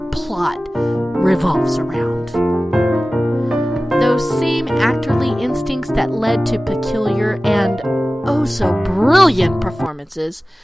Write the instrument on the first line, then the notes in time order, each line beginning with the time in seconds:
grand piano
Already playing: A#2 D4 D5
0.15 D#4
0.35 F4
0.55 G4
0.75 A#2 D4 A#4
0.95 A#3
1.14 D3 C4 A4
1.35 D4
1.54 C3 D#4 F4
1.94 A#2 A#4
2.34 F2 F4 A4
2.53 G4
2.73 A2 F4 C5
2.92 D#4
3.12 A#2 D4 A#4
3.31 C4
3.51 D4 D5
3.71 D#4
3.91 D3 F4 C5
4.10 A#4
4.30 C3 A4
4.69 A#2 D4 A#4
4.89 D#4
5.09 A2 F4
5.29 G4
5.49 D3 F4 D5
5.88 C3 D#4
6.26 A#2 D4 F5
6.47 D#5
6.67 C3 A4 D5
6.86 C5
7.06 A#2 G4 D5
7.44 A2 A#4 D#5
7.65 F5
7.83 C3 A4 C5
8.23 A#2
8.62 G2 G4 D#5
9.01 A#2 D#4
9.40 A2 F4
9.79 C3 G4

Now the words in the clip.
plot revolves around. Those same actorly instincts that led to peculiar and oh so brilliant performances